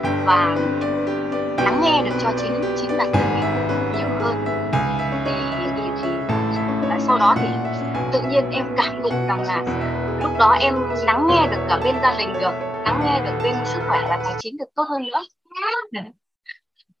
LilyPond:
<<
  \new Staff \with { instrumentName = "Grand piano" } { \time 3/4 \key g \major \tempo 4 = 114 << { g''4 r2 | g''4 r2 | \key e \major gis''4 r2 | gis''4 r2 |
a''4 r4 fis''4 | gis''4 r4 fis''4 | r4 gis''8 r4. | r4 a''8 r4. |
r4 a''8 r4. | } \\ { r8 d''8 b'8 d''8 g'8 d''8 | r8 d''8 b'8 d''8 g'8 d''8 | r8 e''8 b'8 e''8 gis'8 e''8 | r8 e''8 cis''8 e''8 gis'8 e''8 |
r8 e''8 cis''8 e''8 r8 e''8 | r8 e''8 b'8 e''8 r8 dis''8 | b'16 e''16 b'16 gis'8 e''16 b'16 gis'16 b'16 e''16 b'16 gis'16 | cis''16 e''16 cis''16 a'8 e''16 cis''16 a'16 cis''16 e''16 cis''16 a'16 |
b'16 fis''16 b'16 a'8 fis''16 b'16 a'16 b'16 fis''16 b'16 a'16 | } >> }
  \new Staff \with { instrumentName = "Grand piano" } { \time 3/4 \key g \major <g,, g,>8. b16 c'16 b8 b8 r16 b8 | <b,, b,>8. b16 c'16 b8 b8 r16 b8 | \key e \major <gis,, gis,>8. b16 cis'16 b8 b8 r16 b8 | cis,8. cis'16 dis'16 cis'8 cis'8 r16 cis'8 |
<a,, a,>8. cis'16 dis'16 cis'8 cis'16 ais,8. cis'16 | <b,, b,>8. b16 cis'16 b8 b16 b,8. b16 | <e,, e,>2. | <e,, e,>2. |
<dis,, dis,>2. | }
>>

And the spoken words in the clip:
và lắng nghe được cho chính chính bản thân mình nhiều hơn thì thì thì à, sau đó thì tự nhiên em cảm thụ rằng là lúc đó em lắng nghe được cả bên gia đình được lắng nghe được bên sức khỏe và tài chính được tốt hơn nữa.